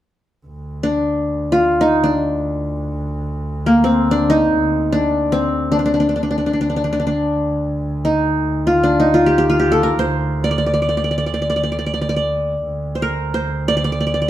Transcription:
0.46 D2
0.83 D4
1.52 F4
1.81 D#4
2.04 D4
3.66 A#3
3.84 C4
4.11 D4
4.30 D#4
4.92 D4
5.32 C4
5.72 D4
5.79 D4
5.86 D4
5.94 D4
6.00 D4
6.09 D4
6.16 D4
6.23 D4
6.31 D4
6.38 D4
6.46 D4
6.53 D2 D4
6.61 D4
6.70 D4
6.76 D4
6.84 D4
6.93 D4
7.00 D4
7.07 D4
8.05 D#4
8.67 F4
8.83 D4
9.00 D#4
9.14 F4
9.26 G4
9.38 G4
9.50 F4
9.59 G4
9.72 A4
9.83 A#4
9.99 C5
10.44 D5
10.51 D5
10.58 D5
10.66 D5
10.74 D5
10.82 D5
10.89 D5
10.97 D5
11.04 D5
11.11 D5
11.18 D5
11.26 D5
11.34 D5
11.42 D5
11.50 D5
11.56 D5
11.63 D5
11.72 D5
11.79 D5
11.86 D5
11.94 D5
12.01 D5
12.09 D5
12.16 D5
12.64 D2
12.95 C5
13.02 A#4
13.34 C5
13.68 D5
13.77 D5
13.84 D5
13.92 D5
14.01 D5
14.07 D5
14.14 D5
14.22 D5

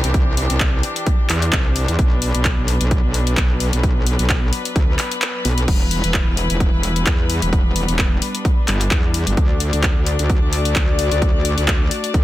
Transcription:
Already playing: E3 C4 D4 G4
0.04 C2, closed hi-hat
0.14 kick, closed hi-hat
0.37 open hi-hat
0.50 C2, closed hi-hat
0.60 kick, clap, closed hi-hat
0.83 open hi-hat
0.96 closed hi-hat
1.06 kick, closed hi-hat
1.30 E2, clap, open hi-hat
1.42 closed hi-hat
1.53 C2, kick, clap, closed hi-hat
1.76 open hi-hat
1.88 E2, closed hi-hat
1.99 B1 F#3 B3 B4, kick, closed hi-hat
2.22 open hi-hat
2.35 B1, closed hi-hat
2.45 kick, clap, closed hi-hat
2.58 B1
2.68 open hi-hat
2.81 B1, closed hi-hat
2.91 kick, closed hi-hat
3.04 B1
3.14 open hi-hat
3.27 closed hi-hat
3.37 B1, kick, clap, closed hi-hat
3.60 open hi-hat
3.73 B1, closed hi-hat
3.83 kick, closed hi-hat
4.07 open hi-hat
4.19 B1, closed hi-hat
4.30 kick, clap, closed hi-hat
4.53 open hi-hat
4.65 closed hi-hat
4.76 D2, kick, closed hi-hat
4.99 clap, open hi-hat
5.12 closed hi-hat
5.22 clap, closed hi-hat
5.45 B1, open hi-hat
5.58 closed hi-hat
5.68 E1 G3 B3 E4, kick, closed hi-hat, crash
5.91 open hi-hat
6.04 E1, closed hi-hat
6.14 kick, clap, closed hi-hat
6.27 E1
6.37 open hi-hat
6.50 E1, closed hi-hat
6.60 kick, closed hi-hat
6.73 E1
6.83 open hi-hat
6.96 closed hi-hat
7.06 E2, kick, clap, closed hi-hat
7.30 open hi-hat
7.42 E1, closed hi-hat
7.53 D4, kick, closed hi-hat
7.76 open hi-hat
7.88 E1, closed hi-hat
7.99 kick, clap, closed hi-hat
8.22 open hi-hat
8.35 closed hi-hat
8.45 kick, closed hi-hat
8.68 G1, clap, open hi-hat
8.81 closed hi-hat
8.91 E2, kick, clap, closed hi-hat
9.14 open hi-hat
9.27 G1, closed hi-hat
9.37 D2 A3 F#4 D5, kick, closed hi-hat
9.60 open hi-hat
9.73 D2, closed hi-hat
9.83 kick, clap, closed hi-hat
9.96 D2
10.06 open hi-hat
10.19 D2, closed hi-hat
10.30 kick, closed hi-hat
10.42 D2
10.53 open hi-hat
10.65 closed hi-hat
10.76 D2, kick, clap, closed hi-hat
10.99 open hi-hat
11.12 D2, closed hi-hat
11.22 kick, closed hi-hat
11.45 open hi-hat
11.58 D2, closed hi-hat
11.68 kick, clap, closed hi-hat
11.91 open hi-hat
12.04 closed hi-hat
12.14 D2, kick, closed hi-hat

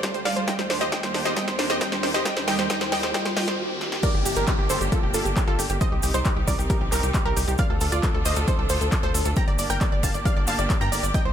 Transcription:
Already playing: D2 D3 F4 A4, riser
0.03 G3 C5, kick, snare, closed hi-hat
0.14 G3 C5, closed hi-hat
0.25 G3 D5 F5, snare, open hi-hat
0.36 G3 C5, closed hi-hat
0.48 D#2 D#3 G3 G4 D#5 G5, kick, snare, closed hi-hat
0.59 G3 C5, snare, closed hi-hat
0.70 D4 C5, snare, open hi-hat
0.81 G4 C5 D#5, snare, closed hi-hat
0.92 G3 D#5 G5, kick, snare, closed hi-hat
1.03 G3 C5, snare, closed hi-hat
1.14 D4 C5, snare, open hi-hat
1.25 G4 C5 D#5, snare, closed hi-hat
1.36 G3 D#5 G5, kick, snare, closed hi-hat
1.48 G3 C5, snare, closed hi-hat
1.59 D4 C5, snare, open hi-hat
1.70 G4 C5 D#5, snare, closed hi-hat
1.81 G3 D#5 G5, kick, snare, closed hi-hat
1.92 G3 C5, snare, closed hi-hat
2.03 D4 C5, snare, open hi-hat
2.14 G4 C5 D#5, snare, closed hi-hat
2.25 D#2 G3 C4 D#5 G5, kick, snare, closed hi-hat
2.37 G3 C5, snare, closed hi-hat
2.48 G3 D#5 G5, snare, open hi-hat
2.59 G3 C5, snare, closed hi-hat
2.70 G3 D#5 G5, kick, snare, closed hi-hat
2.81 G3 C5, snare, closed hi-hat
2.92 G3 D#5 G5, snare, open hi-hat
3.03 G3 C5, snare, closed hi-hat
3.14 G3 D#5 G5, kick, snare, closed hi-hat
3.25 G3 C5, snare, closed hi-hat
3.37 G3 D#5 G5, kick, snare, open hi-hat
3.48 G3 C5, snare, closed hi-hat
3.81 snare
3.92 snare
4.03 A#3 D4 G4 A#4 D5 D6, kick, closed hi-hat, crash, downlifter, cabasa
4.14 G1 G4 G5
4.25 G1 G4 G5, open hi-hat, cabasa
4.36 G1 G4 A#4 A#5, closed hi-hat, cabasa
4.47 G4 G5, kick, clap, closed hi-hat, cabasa
4.59 G1 G4 G5
4.70 G1 A4 C5 C6, open hi-hat, cabasa
4.81 G1 G4 G5, closed hi-hat, cabasa
4.92 F4 A4 A5, kick, closed hi-hat, cabasa
5.03 F1 G4 G5
5.14 G1 F4 A4 A5, open hi-hat, cabasa
5.25 G1 G4 G5, closed hi-hat, cabasa
5.37 G4 G5, kick, clap, closed hi-hat, cabasa
5.48 G1 F4 A4 A5
5.59 G1 G4 G5, open hi-hat, cabasa
5.69 G1 G4 G5, closed hi-hat, cabasa
5.81 C3 C4 D#4 G4 C5 D#5 D#6, kick, closed hi-hat, cabasa
5.92 C2 G4 G5
6.02 C2 G4 G5, open hi-hat, cabasa
6.14 C2 D#4 C5 C6, closed hi-hat, cabasa
6.25 G4 G5, kick, clap, closed hi-hat, cabasa
6.36 C2 G4 G5
6.48 C2 A#4 D5 D6, kick, open hi-hat, cabasa
6.59 C2 G4 G5, closed hi-hat, cabasa
6.70 G4 A#4 A#5, kick, closed hi-hat, cabasa
6.81 A#1 G4 G5
6.92 C2 G4 A#4 A#5, clap, open hi-hat, cabasa
7.03 C2 G4 G5, closed hi-hat, cabasa
7.14 G4 G5, kick, clap, closed hi-hat, cabasa
7.25 C2 G4 A#4 A#5
7.37 C2 G4 G5, open hi-hat, cabasa
7.48 C2 G4 G5, closed hi-hat, cabasa
7.58 D3 D4 F4 A4 D5 F5 F6, kick, closed hi-hat, cabasa
7.70 D2 A4 A5
7.81 D2 A4 A5, open hi-hat, cabasa
7.92 D2 F4 D5 D6, cabasa
8.03 A4 A5, kick, clap, closed hi-hat, cabasa
8.14 D2 A4 A5
8.25 D2 C5 D#5 D#6, open hi-hat, cabasa
8.36 D2 A4 A5, closed hi-hat, cabasa
8.48 A4 C5 C6, kick, closed hi-hat, cabasa
8.59 C2 A4 A5
8.69 D2 A4 C5 C6, open hi-hat, cabasa
8.81 D2 A4 A5, closed hi-hat, cabasa
8.92 A4, kick, clap, closed hi-hat, cabasa
9.03 D2 A4 C5 C6
9.14 D2 A4 A5, open hi-hat, cabasa
9.25 D2 A4 A5, closed hi-hat, cabasa
9.36 A#3 D4 G4 G5 A#5 A#6, kick, closed hi-hat, cabasa
9.48 G1 D5 D6, closed hi-hat
9.58 G1 D5 D6, open hi-hat, cabasa
9.70 G1 A#4 G5 G6, closed hi-hat, cabasa
9.81 D5 D6, kick, clap, closed hi-hat, cabasa
9.92 G1 D5 D6
10.03 G1 F5 A5 A6, kick, open hi-hat, cabasa
10.14 G1 D5 D6, closed hi-hat, cabasa
10.25 D5 F5 F6, kick, closed hi-hat, cabasa
10.37 G1 D5 D6
10.47 G1 F5 A5 A6, clap, open hi-hat, cabasa
10.59 G1 D5 D6, closed hi-hat, cabasa
10.70 D5, kick, clap, closed hi-hat, cabasa
10.81 G2 G5 A#5 A#6
10.92 G1 D5 D6, open hi-hat, cabasa
11.03 G1 D5 D6, closed hi-hat, cabasa
11.14 C3 C4 D#4 D#5 G5 G6, kick, closed hi-hat, cabasa
11.25 C2 C5 C6

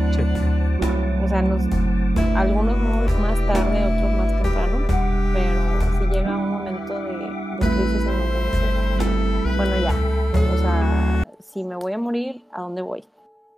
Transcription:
Already playing: D2 F#3 A3 C4 D4 E4 C5 F#5 A5 D6
0.35 cajon bass
0.79 C2 F#3 A3 C4, cajon slap
0.84 E4
1.72 F#1, cajon bass
2.15 G1 A3 B3 D4 E4 B4 D5 E5, cajon bass
2.20 E4
2.57 G4
2.63 F#4
3.07 E1 G4, cajon bass
3.51 A3 B3 D4 E4, cajon slap
3.56 F#4
4.00 G1
4.44 D#1 G4, cajon bass
4.88 E1 G3 B3 D4 G4 F#5 D6, cajon bass
4.93 F#5
5.81 cajon bass
6.25 G3 B3 D4
6.30 E4
7.61 A1 G3 A3 C4 A4 B4 E5 G5 B5, cajon bass
7.65 E4
8.08 C5
8.53 G1, cajon bass
8.96 G3 B3 C4 A4
9.00 E4, cajon slap
9.45 B1 B4
9.89 C#2 A4, cajon bass
10.33 D2 F#3 A3 C4 A4 D5 F#5 C6, cajon bass
10.38 E4
10.82 F#4

